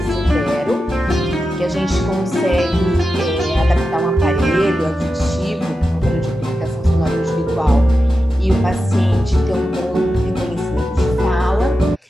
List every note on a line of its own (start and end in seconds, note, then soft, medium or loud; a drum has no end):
0.00 0.21 G1 medium
0.00 0.23 G3 soft
0.04 0.43 A#3 medium
0.04 0.43 F4 medium
0.04 0.43 A4 medium
0.04 kick soft
0.04 snare soft
0.09 0.28 E4 medium
0.24 0.44 D2 medium
0.24 1.05 D3 medium
0.24 kick medium
0.24 snare soft
0.30 0.91 D4 medium
0.46 0.63 A#3 medium
0.46 0.63 F4 medium
0.46 0.64 A4 medium
0.46 cross-stick medium
0.46 snare soft
0.66 1.04 A#3 medium
0.66 1.04 F4 medium
0.66 1.05 A4 medium
0.66 snare soft
0.87 1.08 C2 medium
0.87 kick soft
0.87 snare soft
0.92 1.11 C4 medium
1.07 1.18 D#2 loud
1.07 1.88 D#3 medium
1.07 1.63 G3 medium
1.07 1.63 C#4 medium
1.07 1.63 F4 medium
1.07 1.30 F4 loud
1.07 kick medium
1.07 cross-stick medium
1.07 snare soft
1.28 1.86 D#2 medium
1.28 snare soft
1.33 1.73 D#4 medium
1.49 snare soft
1.70 kick soft
1.70 snare soft
1.74 2.35 C#4 medium
1.90 2.09 A#1 medium
1.90 2.71 A#2 medium
1.90 2.28 G3 medium
1.90 2.28 C#4 medium
1.90 2.29 F4 medium
1.90 kick medium
1.90 cross-stick medium
1.90 snare soft
2.11 snare soft
2.31 2.59 G3 medium
2.31 2.60 C#4 medium
2.31 2.53 D#4 medium
2.31 2.60 F4 medium
2.31 cross-stick medium
2.31 snare soft
2.52 2.72 D#2 medium
2.52 kick soft
2.52 snare soft
2.58 2.94 E4 loud
2.72 2.82 F2 loud
2.72 3.53 F3 soft
2.72 3.10 A3 medium
2.72 3.10 E4 medium
2.72 3.11 G4 medium
2.72 kick medium
2.72 snare soft
2.93 3.51 F2 medium
2.93 snare soft
2.99 3.17 F4 medium
3.14 3.55 A3 soft
3.14 3.55 E4 soft
3.14 3.55 G4 medium
3.14 cross-stick medium
3.14 snare soft
3.19 3.38 G4 medium
3.34 kick soft
3.34 snare soft
3.39 4.22 F4 medium
3.55 3.74 C2 medium
3.55 4.36 C3 soft
3.55 kick medium
3.55 snare soft
3.75 4.34 A3 medium
3.75 4.34 G4 medium
3.75 cross-stick medium
3.75 snare soft
3.97 snare soft
4.17 4.37 F2 medium
4.17 kick soft
4.17 snare soft
4.22 4.40 D4 medium
4.37 4.47 E2 medium
4.37 5.18 E3 medium
4.37 4.78 A#3 soft
4.37 4.79 D4 soft
4.37 4.79 G4 medium
4.37 kick medium
4.37 cross-stick medium
4.37 snare soft
4.42 4.61 C4 loud
4.58 5.16 E2 medium
4.58 snare soft
4.63 5.80 D4 medium
4.78 snare soft
4.99 5.58 B3 medium
4.99 5.58 D4 medium
4.99 5.58 G#4 medium
4.99 kick soft
4.99 snare soft
5.20 5.39 E2 medium
5.20 6.01 E3 soft
5.20 kick medium
5.20 cross-stick medium
5.20 snare soft
5.40 snare soft
5.61 5.99 B3 medium
5.61 5.99 D4 medium
5.61 5.99 G#4 medium
5.61 cross-stick medium
5.61 snare soft
5.81 6.01 E2 medium
5.81 kick soft
5.81 snare soft
6.01 6.80 A1 medium
6.01 7.63 C3 soft
6.01 7.63 G3 soft
6.01 6.82 A3 soft
6.01 6.40 E4 soft
6.01 6.40 G4 soft
6.01 7.26 B4 soft
6.01 6.40 C5 medium
6.01 kick medium
6.01 snare soft
6.22 snare soft
6.42 7.02 E4 soft
6.42 7.02 G4 soft
6.42 7.02 C5 medium
6.42 cross-stick medium
6.42 snare soft
6.64 kick soft
6.64 snare soft
6.84 7.04 E2 medium
6.84 7.65 E3 medium
6.84 7.06 G4 medium
6.84 kick medium
6.84 snare soft
7.05 7.46 E2 medium
7.05 7.64 E4 medium
7.05 7.65 G4 medium
7.05 7.26 A4 medium
7.05 7.65 C5 medium
7.05 cross-stick medium
7.05 snare soft
7.26 7.47 B4 medium
7.26 snare soft
7.46 7.66 A1 medium
7.46 8.46 A#4 medium
7.46 kick soft
7.46 snare soft
7.66 8.45 C2 medium
7.66 8.48 C3 medium
7.66 8.48 D3 soft
7.66 8.48 E3 soft
7.66 8.46 A#3 medium
7.66 8.49 A#3 soft
7.66 8.47 D4 soft
7.66 8.47 E4 medium
7.66 kick medium
7.66 cross-stick medium
7.66 snare soft
7.88 snare soft
8.08 snare soft
8.29 kick soft
8.29 snare soft
8.49 8.69 G2 loud
8.49 8.68 D3 soft
8.49 8.69 E3 soft
8.49 9.30 G3 medium
8.49 8.77 A#3 medium
8.49 8.69 A#3 soft
8.49 8.77 D4 soft
8.49 8.77 E4 soft
8.49 kick medium
8.49 cross-stick medium
8.49 snare soft
8.70 9.13 G2 medium
8.70 snare soft
8.91 9.19 A#3 medium
8.91 9.19 D4 medium
8.91 9.20 E4 medium
8.91 cross-stick medium
8.91 snare soft
9.11 9.31 C2 medium
9.11 9.32 G#4 medium
9.11 kick soft
9.11 snare soft
9.32 10.11 D2 medium
9.32 10.13 D3 medium
9.32 9.50 A3 soft
9.32 9.50 C#4 medium
9.32 9.50 F#4 medium
9.32 9.91 A4 medium
9.32 kick medium
9.32 snare soft
9.53 9.91 A3 medium
9.53 9.91 C#4 medium
9.53 9.92 F#4 medium
9.53 snare soft
9.73 cross-stick medium
9.73 snare soft
9.93 10.21 E3 soft
9.93 10.22 F#3 soft
9.93 10.53 A3 medium
9.93 10.22 C#4 soft
9.93 10.54 C#4 medium
9.93 10.52 F#4 medium
9.93 10.54 F#4 medium
9.93 kick soft
9.93 snare soft
10.14 10.34 A1 medium
10.14 10.96 A2 medium
10.14 kick medium
10.14 snare soft
10.35 10.76 A1 medium
10.35 cross-stick medium
10.35 snare soft
10.56 10.84 A3 medium
10.56 10.84 C#4 medium
10.56 10.85 F#4 medium
10.56 snare soft
10.76 10.96 D2 medium
10.76 10.97 B4 medium
10.76 kick soft
10.76 snare soft
10.97 11.76 B1 loud
10.97 11.78 B2 medium
10.97 11.76 D3 soft
10.97 11.76 A3 soft
10.97 11.10 A3 medium
10.97 11.10 D4 medium
10.97 11.10 F#4 medium
10.97 11.18 A4 medium
10.97 kick medium
10.97 cross-stick medium
10.97 snare soft
11.18 11.56 A3 medium
11.18 11.56 D4 medium
11.18 11.57 F#4 medium
11.18 11.38 B4 medium
11.18 snare soft
11.39 11.59 A4 medium
11.39 snare soft
11.59 11.97 G#3 medium
11.59 11.97 D4 medium
11.59 11.97 F#4 medium
11.59 11.80 C#5 medium
11.59 kick soft
11.59 snare soft
11.79 11.97 E2 medium
11.79 11.97 E3 soft
11.79 11.97 F#3 soft
11.79 11.97 G#3 soft
11.79 11.97 D4 soft
11.79 11.97 D5 medium
11.79 kick medium
11.79 cross-stick medium
11.79 snare soft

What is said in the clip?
e severo, que a gente consegue é, adaptar um aparelho auditivo, um aparelho de amplificação sonora individual, e o paciente ter um bom reconhecimento de fala.